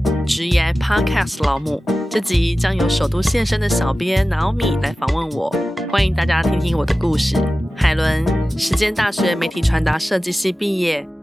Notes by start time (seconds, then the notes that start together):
0.05 D2 G3 A#3 D#4 G4 A#4, closed hi-hat, cabasa
0.29 D#2 A#2
0.51 C2, kick, closed hi-hat, cabasa
0.75 D#2 A#2, closed hi-hat
0.96 A#1 G3 A#3 D#4 G4 A#4, closed hi-hat, cabasa
1.20 D#2 A#2, cabasa
1.43 kick, cross-stick, closed hi-hat
1.66 D#2 A#2, closed hi-hat, cabasa
1.87 G3 A#3 D#4 G4 A#4, open hi-hat, cabasa
2.11 A#3 D#4, cross-stick, closed hi-hat
2.34 A#1, kick, closed hi-hat, cabasa
2.57 A#2, closed hi-hat
2.79 G#1 F3 A#3 D4 F4 A#4, closed hi-hat, cabasa
3.03 A#2, cabasa
3.25 G1, kick, cross-stick, closed hi-hat
3.49 G#1 A#2, closed hi-hat, cabasa
3.70 A#1 F3 A#3 D4 F4 A#4, closed hi-hat, cabasa
3.95 A#2
4.16 G#1, kick, closed hi-hat, cabasa
4.40 A#2 F4 A#4, closed hi-hat
4.61 G1 F3 A#3 D4 F4 A#4, closed hi-hat, cabasa
4.86 A#2, cabasa
5.08 kick, cross-stick, closed hi-hat
5.31 A#2, closed hi-hat, cabasa
5.52 F3 A#3 D4 F4 A#4, open hi-hat, cabasa
5.77 F3 A#3 D4 F4, cross-stick, closed hi-hat
5.98 D#2, kick, closed hi-hat, cabasa
6.21 D#2 A#2, closed hi-hat
6.43 C2 G3 A#3 D#4 G4 A#4, closed hi-hat, cabasa
6.67 D#2 A#2, cabasa
6.89 A#1, kick, cross-stick, closed hi-hat
7.13 C2 D#2 A#2, closed hi-hat, cabasa
7.35 D2 G3 A#3 D#4 G4 A#4, closed hi-hat, cabasa
7.60 D#2 A#2
7.81 C2, kick, closed hi-hat, cabasa
8.04 D#2 A#2, closed hi-hat
8.26 A#1 G3 A#3 D#4 G4 A#4, closed hi-hat, cabasa
8.50 D#2 A#2, cabasa
8.72 kick, cross-stick, closed hi-hat
8.96 D#2 A#2, closed hi-hat, cabasa
9.18 G3 A#3 D#4 G4 A#4, open hi-hat, cabasa
9.42 A#3 D#4, cross-stick, closed hi-hat
9.63 A#1, kick, closed hi-hat, cabasa
9.87 A#2, closed hi-hat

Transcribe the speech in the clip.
职涯 Podcast 老母。这集将由首都现身的小编 Naomi 来访问我，欢迎大家听听我的故事。海伦，时间大学媒体传达设计系毕业，